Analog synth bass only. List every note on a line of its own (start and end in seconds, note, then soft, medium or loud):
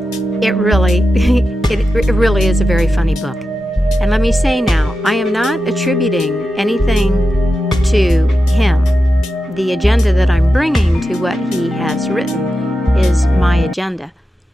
0.72 1.23 C2 medium
1.25 1.45 C2 medium
1.64 1.98 G1 medium
2.02 3.13 G1 loud
3.76 4.27 F1 loud
4.30 4.49 F1 medium
4.68 4.87 G#1 medium
6.80 7.30 F1 medium
7.33 7.53 F1 medium
7.71 8.06 C2 medium
8.10 9.20 C2 medium
9.84 10.34 C2 medium
10.37 10.57 C2 medium
10.75 10.95 D#2 medium
12.87 13.38 C2 loud
13.41 13.61 C2 medium